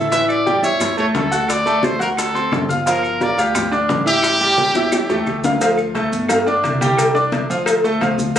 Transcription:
Already playing: A1
0.11 E3 E4 E5, high bongo, high conga, maracas
0.28 D5, high conga, claves, maracas
0.46 G3 G4 G5, high bongo, high conga, maracas
0.62 E2 E4 C#5 E5 E6, high conga, maracas
0.80 high bongo, high conga, low conga, claves, maracas
0.97 A3 A4 C#5 A5, high conga, maracas
1.15 D2 A4, high bongo, low bongo, high conga, maracas
1.31 F#4 F#5 F#6, maracas
1.49 D5, high bongo, high conga, claves, maracas
1.66 A3 A4 A5, high bongo, high conga, maracas
1.83 C5, high bongo, high conga, maracas
1.99 D2 F#4 A#4 F#5 F#6, high conga, maracas
2.17 A4, high bongo, high conga, claves, maracas
2.34 C4 C5 C6, high bongo, high conga, maracas
2.52 G1, high bongo, low bongo, high conga, claves, maracas
2.69 F4 F5 F6, high bongo, high conga, maracas
2.86 F3 F4 A#4 F5, high bongo, high conga, maracas
3.03 high conga, claves, maracas
3.20 A#3 A#4 D5 A#5, high bongo, high conga, maracas
3.37 D2 F4 G4 F5 F6, high conga, maracas
3.55 high bongo, high conga, low conga, claves, maracas
3.72 D4 D5 D6, high conga, maracas
3.89 A1, high bongo, low bongo, high conga, maracas
4.06 E4 G4 E5 E6, maracas
4.23 high bongo, high conga, claves, maracas
4.41 G3 G4 G5, high bongo, high conga, maracas
4.58 high bongo, high conga, maracas
4.74 E2 E4 E5 E6, high bongo, high conga, maracas
4.92 high bongo, high conga, claves, maracas
5.09 E2 A3 A4 A5, high bongo, high conga, maracas
5.26 D2, high conga, claves, maracas
5.44 F4 F5 F6, low bongo, high conga, maracas
5.61 F3 F4 F5, cowbell, high conga, maracas
5.78 high conga, claves, maracas
5.95 A3 A4 A5, cowbell, high conga, maracas
6.12 G1, high conga, maracas
6.29 F4 F5 F6, cowbell, high conga, low conga, claves, maracas
6.47 D4 D5 D6, high conga, maracas
6.63 C2, cowbell, high conga, maracas
6.81 G3 G4 G5, cowbell, high conga, maracas
6.97 cowbell, claves, maracas
7.15 D4 D5 D6, high conga, maracas
7.32 cowbell, high conga, maracas
7.50 D2 F3 F4 F5, maracas
7.66 cowbell, high conga, claves, maracas
7.84 A3 A4 A5, high conga, maracas
8.01 D2 F3 F4 F5, cowbell, high conga, claves, maracas
8.18 high conga, maracas
8.35 high conga

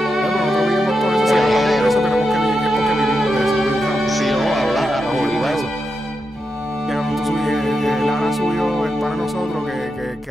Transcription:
Already playing: F#4
0.05 D2 D5 F#5
0.47 G4
0.88 A4 C5 F#5
1.33 B4
1.79 A4 B4 F#5
2.27 A4
2.75 B4 G5
3.26 G4 C#5
3.81 F#4 D5
4.38 E4
5.00 D4 B4 G5
6.38 D2 D4 A4 F#5

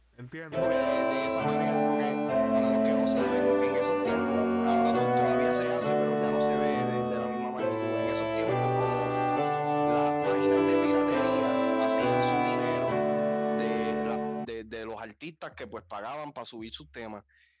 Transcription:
0.52 A2 A3 E4 A4 C5
0.57 C4 E4
0.84 D5
1.14 E5
1.39 A3 D4 A4 F#5
1.44 D3 A3 D4
1.73 G5
2.02 F#5
2.28 A2 A3 C4 C5 E5
2.32 A2 A3 C4
2.62 E5
3.17 G2 B3 D4 G4
3.21 G2 B3 D4 B4
3.50 D4
3.79 D4
4.05 F#2 A#3 F#4 A#4 C#5
4.36 D#5
4.66 F5
4.93 B2 B3 D4 F#4 B4 F#5
5.25 E5
5.55 D5
5.81 D3 A3 D4 F#4 A4 D5
5.85 D3
6.74 B2
7.59 A2 E4 A4 C5
7.63 E4 A4
7.92 D5
8.21 E5
8.46 B2 D4 G4 D5
8.51 G5
8.80 A5
9.09 G5
9.36 D3 D4 A4 D5 F#5
9.67 F#5
10.22 D4 G4 B4
10.26 G2 D4
10.57 E4
10.85 D4
11.11 A2 C4 E4 A4 C5
11.44 D5
11.74 E5
12.00 B2 B3 D4 F#4
12.04 G5
12.33 F#5
12.64 E5
12.87 A3 F#4
12.92 D3 A3 F#4 D5

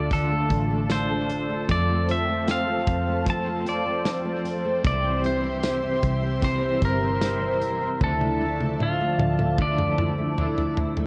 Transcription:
Already playing: D2 D3 A3 D4 F4 A4 D5 A5
0.10 D3 A3 D4 F4 A4, kick, closed hi-hat
0.31 A3
0.50 A1 D4, kick, closed hi-hat
0.70 A3
0.89 A3 D4 F4 C5, snare, closed hi-hat, tambourine
0.94 A4
1.10 A3
1.29 D4, closed hi-hat
1.49 A3
1.67 F2 F3 A3 F4 C5 A5, kick, closed hi-hat
1.71 C4 F4 A4 D5
1.89 A3
2.08 C4 E5, closed hi-hat
2.28 A3
2.47 C4 F5, snare, closed hi-hat, tambourine
2.67 A3
2.87 F2 C4, kick, closed hi-hat
3.07 A3
3.25 F2 F3 A3 C4, kick, closed hi-hat
3.30 F4 A4 A5
3.46 A3
3.66 C4 D5, closed hi-hat
3.86 A3
4.05 C4, snare, closed hi-hat, tambourine
4.25 A3
4.44 C4, closed hi-hat
4.65 A3
4.83 C2 C3 E3 G3 G4 D5 E5 C6, kick, closed hi-hat
4.88 C4 E4 C5
5.03 C4
5.23 E4 C5, closed hi-hat
5.43 C4
5.63 E4, snare, closed hi-hat, tambourine
5.83 C4
6.02 C2 E4, kick, closed hi-hat
6.22 C4
6.42 C3 E3 G3 C4 E4 C5, kick, closed hi-hat
6.61 C4
6.81 G1 E4 A#4, kick, closed hi-hat
7.01 C4
7.21 G3 C4 E4, snare, closed hi-hat, tambourine
7.26 C5
7.41 C4
7.61 E4, closed hi-hat
7.81 C4
8.00 D2 D3 F3 A3 D4 E4 A4 D5 A5, kick, high tom
8.21 A3, high tom
8.40 D4 E4 A4
8.44 A3
8.60 A3, high tom
8.80 F4, mid tom
9.00 A3
9.19 D2, mid tom
9.39 A3, mid tom
9.58 D3 F3 A3 D4 E4 A4 D5, kick
9.79 A3, mid tom
9.98 E4, mid tom
10.18 A3
10.37 A3 D4 E4, floor tom
10.42 A4
10.57 A3, floor tom
10.77 E4, floor tom
10.97 A3, floor tom

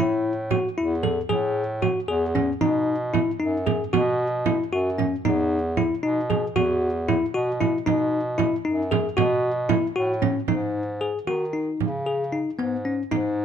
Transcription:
0.00 A2 E4
0.51 F#4, frame drum
0.78 E2 E4
1.03 A4, frame drum
1.29 A2 G#4, frame drum
1.82 F#4, frame drum
2.08 E2 G#4
2.35 C#4, frame drum
2.61 B2 D#4, frame drum
3.14 E4, frame drum
3.40 F#2 D#4
3.66 G#4, frame drum
3.93 B2 F#4, frame drum
4.46 E4, frame drum
4.72 F#2 F#4
4.98 C#4, frame drum
5.24 E2 D#4, frame drum
5.77 E4, frame drum
6.03 B2 D#4
6.30 G#4, frame drum
6.56 E2 F#4, frame drum
7.08 E4, frame drum
7.34 B2 F#4
7.61 E4, frame drum
7.86 B2 D#4, frame drum
8.38 E4, frame drum
8.65 F#2 D#4
8.91 G#4, frame drum
9.17 B2 F#4, frame drum
9.69 E4, frame drum
9.96 A2 F#4
10.22 C#4, frame drum
10.48 G#2 D#4, frame drum
11.01 G#4
11.27 D#3 F#4, frame drum
11.53 D#4
11.80 C#3, frame drum
12.06 G#4
12.33 D#4
12.59 G#2 B3, frame drum
12.85 C#4
13.11 G#2 D#4, frame drum

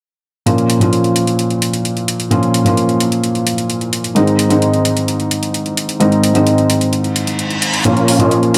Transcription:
0.46 A#2 F3 A#3 C#4 F4, closed hi-hat
0.58 closed hi-hat
0.70 closed hi-hat
0.80 A#2 F3 A#3 C#4 F4, closed hi-hat
0.93 closed hi-hat
1.04 closed hi-hat
1.16 closed hi-hat
1.27 closed hi-hat
1.39 closed hi-hat
1.50 closed hi-hat
1.62 closed hi-hat
1.73 closed hi-hat
1.85 closed hi-hat
1.97 closed hi-hat
2.08 closed hi-hat
2.20 closed hi-hat
2.31 A#2 F3 A#3 C#4 F4, closed hi-hat
2.43 closed hi-hat
2.54 closed hi-hat
2.65 A#2 F3 A#3 C#4 F4, closed hi-hat
2.77 closed hi-hat
2.89 closed hi-hat
3.00 closed hi-hat
3.12 closed hi-hat
3.24 closed hi-hat
3.35 closed hi-hat
3.47 closed hi-hat
3.58 closed hi-hat
3.70 closed hi-hat
3.81 closed hi-hat
3.93 closed hi-hat
4.04 closed hi-hat
4.15 G#2 D#3 G#3 C4 D#4, closed hi-hat
4.27 closed hi-hat
4.39 closed hi-hat
4.49 G#2 D#3 G#3 C4 D#4, closed hi-hat
4.62 closed hi-hat
4.74 closed hi-hat
4.85 closed hi-hat
4.97 closed hi-hat
5.08 closed hi-hat
5.20 closed hi-hat
5.31 closed hi-hat
5.43 closed hi-hat
5.54 closed hi-hat
5.66 closed hi-hat
5.77 closed hi-hat
5.89 closed hi-hat
6.00 G#2 D#3 G#3 C4 D#4, closed hi-hat
6.12 closed hi-hat
6.24 closed hi-hat
6.34 G#2 D#3 G#3 C4 D#4, closed hi-hat
6.47 closed hi-hat
6.58 closed hi-hat
6.70 closed hi-hat
6.81 closed hi-hat
6.93 closed hi-hat, reverse cymbal
7.04 closed hi-hat
7.16 closed hi-hat
7.27 closed hi-hat
7.39 closed hi-hat
7.50 closed hi-hat
7.62 closed hi-hat
7.74 closed hi-hat
7.85 A#2 F3 A#3 C#4 F4 C#5 F5, closed hi-hat, riser
7.97 closed hi-hat
8.08 open hi-hat
8.19 A#2 F3 A#3 C#4 F4 C#5 D#5, closed hi-hat
8.31 closed hi-hat
8.43 closed hi-hat

